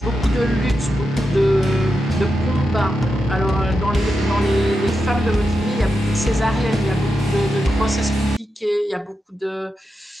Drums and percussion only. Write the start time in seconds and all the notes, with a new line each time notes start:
0.24 kick, ride
0.69 kick, ride
1.17 snare, ride
1.63 ride
2.10 snare
2.56 high tom
2.79 high tom
3.03 mid tom
3.49 floor tom
3.72 floor tom
3.95 kick, crash
4.41 open hi-hat
4.87 snare, open hi-hat
5.34 kick, open hi-hat
5.80 kick, open hi-hat
6.26 kick, open hi-hat
6.72 snare, open hi-hat
7.19 open hi-hat
7.65 kick, open hi-hat
8.12 open hi-hat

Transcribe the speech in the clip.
Beaucoup de luttes, beaucoup de, de combats. Alors, dans les, dans les, les femmes de votre lignée, il y a beaucoup de césariennes, il y a beaucoup de, de grossesses compliquées, il y a beaucoup de